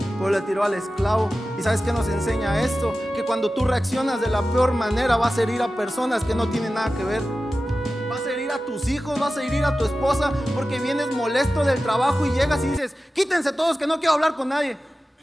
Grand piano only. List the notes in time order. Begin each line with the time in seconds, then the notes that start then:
Already playing: A#3 C#4 D#4 F#4
1.95 A#3 C#4 D#4 F#4
4.24 G#3 B3 F#4 D#5
6.21 G3 B3 F#4 D#5
6.27 G#3
6.84 B3 C#4 E4 G#4
9.79 A#2 C#4 D#4 F#4
12.41 A#2 C#4 D#4 F#4